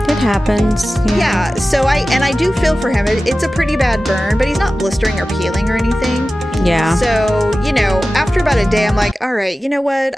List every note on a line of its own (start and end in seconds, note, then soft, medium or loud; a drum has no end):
0.00 0.54 G#3 medium
0.00 0.54 A#3 medium
0.00 0.55 D#4 medium
0.00 0.36 G#4 loud
0.00 0.55 G#4 medium
0.09 0.27 G#1 medium
0.09 0.19 A#3 medium
0.09 snare loud
0.09 closed hi-hat medium
0.21 muted clean electric guitar stroke soft
0.21 closed hi-hat soft
0.34 0.52 G#1 medium
0.34 0.59 D#4 medium
0.34 kick medium
0.34 closed hi-hat medium
0.46 0.56 C4 medium
0.46 closed hi-hat soft
0.57 0.76 A#1 medium
0.57 2.04 F3 medium
0.57 2.04 A#3 medium
0.57 0.69 C4 medium
0.57 2.05 C4 medium
0.57 0.82 F4 medium
0.57 2.05 F4 medium
0.57 kick loud
0.57 closed hi-hat medium
0.71 closed hi-hat soft
0.83 0.94 A#3 medium
0.83 1.07 F4 medium
0.83 closed hi-hat medium
0.96 1.05 A#1 medium
0.96 muted clean electric guitar stroke soft
0.96 kick medium
0.96 closed hi-hat soft
1.08 1.26 A#1 medium
1.08 1.47 D#4 medium
1.08 snare loud
1.08 closed hi-hat medium
1.21 closed hi-hat soft
1.33 1.51 A#1 medium
1.33 1.43 G3 medium
1.33 closed hi-hat medium
1.46 1.58 F4 medium
1.46 closed hi-hat medium
1.58 1.76 A#1 medium
1.58 1.68 F3 medium
1.58 2.34 G4 medium
1.58 kick medium
1.58 closed hi-hat medium
1.70 muted clean electric guitar stroke soft
1.70 closed hi-hat soft
1.83 2.00 A#1 medium
1.83 kick medium
1.83 closed hi-hat medium
1.95 2.05 F3 medium
1.95 closed hi-hat soft
2.06 2.25 A#1 medium
2.06 2.56 F3 soft
2.06 2.55 A#3 soft
2.06 2.18 A#3 medium
2.06 2.57 C4 soft
2.06 2.57 F4 soft
2.06 snare loud
2.06 closed hi-hat medium
2.20 muted clean electric guitar stroke soft
2.20 closed hi-hat soft
2.32 2.50 A#1 medium
2.32 3.07 A#4 medium
2.32 closed hi-hat medium
2.44 2.55 G3 medium
2.44 closed hi-hat soft
2.56 2.75 D#2 loud
2.56 4.51 G3 medium
2.56 4.51 A#3 medium
2.56 2.67 C4 medium
2.56 4.51 D#4 medium
2.56 4.52 F4 medium
2.56 kick loud
2.56 closed hi-hat medium
2.69 closed hi-hat soft
2.82 2.92 A#3 medium
2.82 closed hi-hat medium
2.94 3.03 D#2 medium
2.94 muted clean electric guitar stroke soft
2.94 kick medium
2.94 closed hi-hat soft
3.06 3.24 D#2 medium
3.06 snare medium
3.06 closed hi-hat medium
3.19 closed hi-hat medium
3.31 3.49 D#2 medium
3.31 3.42 G3 medium
3.31 3.59 C5 medium
3.31 closed hi-hat medium
3.44 closed hi-hat medium
3.56 3.74 D#2 medium
3.56 3.66 F3 medium
3.56 3.83 D5 loud
3.56 kick medium
3.56 closed hi-hat medium
3.69 muted clean electric guitar stroke soft
3.69 closed hi-hat soft
3.81 3.99 D#2 medium
3.81 4.33 C5 medium
3.81 kick medium
3.81 closed hi-hat medium
3.93 4.04 G3 medium
3.93 closed hi-hat soft
4.05 4.23 D#2 medium
4.05 4.16 A#3 medium
4.05 snare loud
4.05 closed hi-hat medium
4.18 muted clean electric guitar stroke soft
4.18 closed hi-hat medium
4.30 4.48 D#2 medium
4.30 4.80 A#4 medium
4.30 kick medium
4.30 closed hi-hat medium
4.43 4.53 C4 medium
4.43 closed hi-hat soft
4.54 4.73 D#2 loud
4.54 6.49 G3 medium
4.54 6.49 A#3 medium
4.54 4.66 C4 medium
4.54 6.50 D#4 medium
4.54 6.50 G4 medium
4.54 kick loud
4.54 closed hi-hat medium
4.68 closed hi-hat soft
4.80 4.90 A#3 medium
4.80 closed hi-hat medium
4.92 5.01 D#2 medium
4.92 muted clean electric guitar stroke soft
4.92 kick medium
4.92 closed hi-hat soft
5.05 5.23 D#2 medium
5.05 5.32 G4 medium
5.05 snare medium
5.05 closed hi-hat medium
5.17 closed hi-hat medium
5.29 5.47 D#2 medium
5.29 5.40 G3 medium
5.29 6.31 A#4 medium
5.29 closed hi-hat medium
5.42 closed hi-hat medium
5.54 5.72 D#2 loud
5.54 5.65 F3 medium
5.54 kick medium
5.54 closed hi-hat medium
5.67 muted clean electric guitar stroke soft
5.67 closed hi-hat soft
5.79 5.97 D#2 medium
5.79 kick medium
5.79 closed hi-hat medium
5.91 6.02 G3 medium
5.91 closed hi-hat soft
6.04 6.22 D#2 medium
6.04 6.14 A#3 medium
6.04 snare loud
6.04 closed hi-hat medium
6.16 muted clean electric guitar stroke soft
6.16 closed hi-hat medium
6.29 6.47 D#2 medium
6.29 7.30 G#4 loud
6.29 closed hi-hat medium
6.41 6.52 C4 medium
6.41 closed hi-hat soft
6.52 6.71 G#1 loud
6.52 7.74 G#3 medium
6.52 7.75 A#3 medium
6.52 6.64 C4 medium
6.52 7.75 D#4 medium
6.52 7.76 G#4 medium
6.52 kick loud
6.52 closed hi-hat medium
6.66 closed hi-hat soft
6.79 6.89 A#3 medium
6.79 closed hi-hat medium
6.91 7.00 G#1 medium
6.91 muted clean electric guitar stroke soft
6.91 kick medium
6.91 closed hi-hat soft
7.03 7.21 G#1 medium
7.03 snare medium
7.03 closed hi-hat medium
7.16 closed hi-hat medium
7.28 7.46 G#1 loud
7.28 7.38 G#3 medium
7.28 7.55 A#4 medium
7.28 closed hi-hat medium
7.41 closed hi-hat medium
7.53 7.71 G#1 medium
7.53 7.63 G3 medium
7.53 8.29 G#4 medium
7.53 kick medium
7.53 closed hi-hat medium
7.65 muted clean electric guitar stroke soft
7.65 closed hi-hat soft
7.77 7.96 G#1 medium
7.77 8.51 G#3 soft
7.77 8.50 A#3 soft
7.77 8.52 D#4 soft
7.77 8.52 G#4 soft
7.77 kick medium
7.77 closed hi-hat medium
7.90 8.00 G#3 medium
7.90 closed hi-hat soft
8.02 8.20 G#1 medium
8.02 8.13 A#3 medium
8.02 snare loud
8.02 closed hi-hat medium
8.15 muted clean electric guitar stroke soft
8.15 closed hi-hat soft
8.27 8.45 G#1 medium
8.27 8.79 F4 medium
8.27 kick medium
8.27 closed hi-hat medium
8.39 8.50 C4 medium
8.39 closed hi-hat soft
8.51 8.70 A#1 loud
8.51 9.12 F3 medium
8.51 9.12 A#3 medium
8.51 8.62 C4 medium
8.51 9.12 C4 medium
8.51 9.12 F4 medium
8.51 kick loud
8.51 closed hi-hat medium
8.64 closed hi-hat soft
8.77 8.87 A#3 medium
8.77 9.04 G4 medium
8.77 closed hi-hat medium
8.89 8.98 A#1 medium
8.89 muted clean electric guitar stroke soft
8.89 kick medium
8.89 closed hi-hat soft
9.01 9.12 A#1 medium
9.01 9.12 F4 medium
9.01 snare loud
9.01 closed hi-hat medium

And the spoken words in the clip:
It happens. Yeah. Yeah. So I and I do feel for him. It, it's a pretty bad burn, but he's not blistering or peeling or anything. Yeah. So, you know, after about a day, I'm like, all right, you know what?